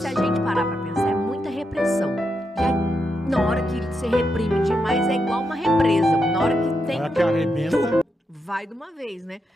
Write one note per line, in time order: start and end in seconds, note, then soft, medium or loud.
0.00 0.14 A2 medium
0.00 0.12 F#3 soft
0.00 0.12 C4 soft
0.00 0.12 F#4 soft
0.00 0.13 F#5 medium
0.00 0.16 F#6 medium
0.16 0.94 A2 medium
0.16 0.92 F#3 soft
0.16 0.93 B3 soft
0.16 0.93 F#4 soft
0.16 0.53 D#5 medium
0.16 0.56 D#6 medium
0.55 0.94 B4 medium
0.55 0.92 B5 medium
0.96 1.75 G2 soft
0.96 2.14 G4 soft
0.96 2.17 G5 medium
1.77 2.35 G3 soft
1.77 2.36 B3 soft
1.77 2.35 E4 soft
1.77 2.17 D5 medium
2.18 2.58 E5 medium
2.57 3.34 E2 soft
2.57 3.32 G3 soft
2.57 3.32 B3 soft
2.57 3.32 E4 soft
2.57 3.36 G5 medium
3.36 4.11 D#2 soft
3.36 4.09 F#3 soft
3.36 4.10 B3 soft
3.36 4.10 F#4 soft
3.36 4.13 D#5 medium
4.13 4.87 E2 soft
4.13 4.51 B4 medium
4.51 4.70 G4 medium
4.70 4.89 A4 medium
4.89 5.44 G3 soft
4.89 5.44 B3 soft
4.89 5.44 E4 soft
4.89 5.27 F#5 medium
5.27 5.65 G5 medium
5.65 6.39 A2 medium
5.65 6.37 E3 soft
5.65 6.37 C4 soft
5.65 6.37 E4 soft
5.65 6.03 A5 medium
6.03 6.22 G5 medium
6.22 6.41 F#5 medium
6.40 7.15 G#2 medium
6.40 7.13 E3 soft
6.40 7.13 B3 soft
6.40 7.13 E4 soft
6.40 6.86 E5 medium
7.16 7.90 A2 medium
7.16 7.74 C5 medium
7.73 7.92 B4 medium
7.92 8.02 E3 soft
7.92 8.02 C4 soft
7.92 8.02 E4 soft
7.92 8.02 C5 medium